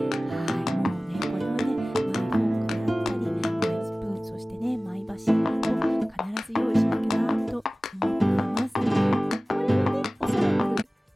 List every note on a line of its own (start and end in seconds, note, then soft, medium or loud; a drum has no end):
0.00 0.10 C3 medium
0.00 0.30 C3 medium
0.00 0.30 D3 medium
0.00 0.11 E3 medium
0.00 0.11 G3 medium
0.00 0.12 D4 medium
0.00 0.84 D4 soft
0.00 0.12 E4 medium
0.00 0.11 A4 medium
0.11 0.29 C3 medium
0.11 0.30 E3 medium
0.11 0.30 G3 medium
0.11 0.30 D4 medium
0.11 0.29 E4 medium
0.11 0.47 G4 medium
0.11 clap medium
0.30 0.84 E3 medium
0.30 0.48 G3 soft
0.30 0.48 D4 soft
0.30 0.48 E4 soft
0.48 0.67 B2 medium
0.48 0.85 G4 medium
0.48 muted nylon-string guitar stroke soft
0.48 clap medium
0.67 0.85 C3 medium
0.67 0.86 G3 soft
0.67 0.85 D4 soft
0.67 0.85 E4 soft
0.67 clap medium
0.85 2.33 D3 medium
0.85 muted nylon-string guitar stroke medium
1.13 1.17 D3 soft
1.13 1.17 A3 soft
1.13 1.17 D4 soft
1.13 1.18 F4 soft
1.18 1.21 D3 soft
1.18 1.22 A3 soft
1.18 1.22 D4 soft
1.18 1.22 F4 medium
1.18 clap medium
1.22 1.58 D3 medium
1.22 1.58 A3 medium
1.22 1.59 D4 medium
1.22 1.59 F4 medium
1.22 1.40 A4 soft
1.40 1.58 B4 medium
1.59 1.77 D3 medium
1.59 1.77 A3 medium
1.59 1.77 D4 medium
1.59 1.77 F4 medium
1.59 1.94 A4 medium
1.59 clap medium
1.78 1.95 A3 soft
1.78 2.31 D4 medium
1.78 1.96 D4 soft
1.78 1.95 F4 soft
1.95 2.14 C3 medium
1.95 2.32 A4 medium
1.95 muted nylon-string guitar stroke soft
1.95 clap medium
2.14 2.33 B2 medium
2.14 2.33 A3 soft
2.14 2.32 D4 soft
2.14 2.32 F4 soft
2.14 clap medium
2.33 2.50 A2 medium
2.33 5.26 A2 medium
2.33 2.51 E3 medium
2.33 2.51 G3 medium
2.33 2.51 C4 medium
2.33 2.50 E4 medium
2.51 2.69 G3 soft
2.51 2.69 C4 soft
2.51 2.69 E4 soft
2.70 2.87 E3 soft
2.70 2.88 G3 soft
2.70 3.78 C4 soft
2.70 2.88 C4 soft
2.70 2.87 E4 soft
2.70 clap medium
2.88 3.06 G3 soft
2.88 3.06 C4 soft
2.88 3.06 E4 soft
2.88 3.43 F4 medium
3.06 3.81 G3 soft
3.06 muted nylon-string guitar stroke medium
3.06 clap medium
3.25 3.78 E3 medium
3.44 3.62 E4 medium
3.44 clap medium
3.62 3.80 G3 soft
3.62 3.80 C4 soft
3.62 3.80 E4 soft
3.62 5.28 A4 medium
3.62 clap medium
5.27 5.45 A2 medium
5.27 5.45 E3 medium
5.27 5.45 A3 medium
5.27 5.45 C4 medium
5.27 5.44 E4 medium
5.46 5.64 A3 soft
5.46 5.64 C4 medium
5.46 5.63 E4 medium
5.64 5.82 E3 medium
5.64 5.82 A3 medium
5.64 5.82 C4 medium
5.64 5.82 E4 medium
5.64 clap medium
5.83 6.01 A3 soft
5.83 6.01 C4 medium
5.83 6.00 E4 medium
6.01 muted nylon-string guitar stroke medium
6.37 clap medium
6.56 6.74 A3 medium
6.56 6.74 C4 medium
6.56 6.74 E4 medium
6.74 6.92 A2 medium
6.74 6.92 E3 medium
6.74 6.92 A3 medium
6.74 6.92 C4 medium
6.74 6.91 E4 loud
6.92 7.10 A3 soft
6.92 7.10 C4 soft
6.92 7.10 E4 medium
7.11 7.28 E3 medium
7.11 7.29 A3 medium
7.11 7.29 C4 medium
7.11 7.28 E4 medium
7.11 clap medium
7.29 7.47 A3 soft
7.29 7.47 C4 soft
7.29 7.47 E4 medium
7.48 muted nylon-string guitar stroke medium
7.84 clap medium
8.03 8.21 A3 soft
8.03 8.21 C4 medium
8.03 8.20 E4 medium
8.20 8.38 G2 medium
8.20 8.38 B2 medium
8.20 8.39 D3 medium
8.20 8.39 G3 loud
8.20 8.38 B3 loud
8.20 8.38 G4 medium
8.39 8.57 D3 soft
8.39 8.57 G3 medium
8.39 8.57 B3 medium
8.39 8.57 G4 medium
8.57 muted nylon-string guitar stroke medium
8.57 clap medium
8.76 8.80 D3 soft
8.76 8.80 G3 soft
8.76 8.81 B3 medium
8.76 8.81 G4 medium
8.81 8.84 B2 medium
8.81 8.85 D3 medium
8.81 8.85 G3 medium
8.81 8.85 B3 medium
8.81 8.85 G4 medium
8.85 8.89 B2 medium
8.85 8.89 D3 medium
8.85 8.90 G3 medium
8.85 8.90 B3 medium
8.85 8.90 G4 medium
8.90 8.94 B2 medium
8.90 8.94 D3 medium
8.90 8.94 G3 medium
8.90 8.94 B3 medium
8.90 8.95 G4 medium
8.94 9.12 G2 medium
8.94 9.12 B2 medium
8.94 9.12 D3 loud
8.94 9.13 G3 medium
8.94 9.13 B3 loud
8.94 9.12 G4 loud
9.13 9.31 D3 soft
9.13 9.31 G3 soft
9.13 9.31 B3 medium
9.13 9.30 G4 medium
9.31 muted nylon-string guitar stroke medium
9.31 clap medium
9.50 9.67 D3 soft
9.50 9.68 G3 soft
9.50 9.68 B3 medium
9.50 9.67 G4 medium
9.68 9.86 G2 medium
9.68 9.86 B2 medium
9.68 9.86 D3 medium
9.68 9.86 G3 medium
9.68 9.86 B3 medium
9.68 9.85 G4 medium
9.87 10.04 D3 medium
9.87 10.04 G3 medium
9.87 10.04 B3 soft
9.87 10.04 G4 medium
10.04 muted nylon-string guitar stroke medium
10.04 clap medium
10.22 10.27 D3 medium
10.22 10.27 G3 soft
10.22 10.27 B3 soft
10.22 10.27 G4 medium
10.27 10.31 B2 medium
10.27 10.31 D3 medium
10.27 10.31 G3 medium
10.27 10.32 B3 medium
10.27 10.32 G4 medium
10.32 10.35 B2 medium
10.32 10.36 D3 medium
10.32 10.36 G3 medium
10.32 10.36 B3 medium
10.32 10.37 G4 medium
10.36 10.40 B2 medium
10.36 10.40 D3 medium
10.36 10.40 G3 medium
10.36 10.41 B3 medium
10.36 10.41 G4 medium
10.41 10.59 G2 medium
10.41 10.59 B2 medium
10.41 10.59 D3 medium
10.41 10.59 G3 medium
10.41 10.59 B3 medium
10.41 10.59 G4 medium
10.60 10.78 D3 soft
10.60 10.78 G3 medium
10.60 10.78 B3 soft
10.60 10.77 G4 medium
10.78 muted nylon-string guitar stroke medium
10.78 clap medium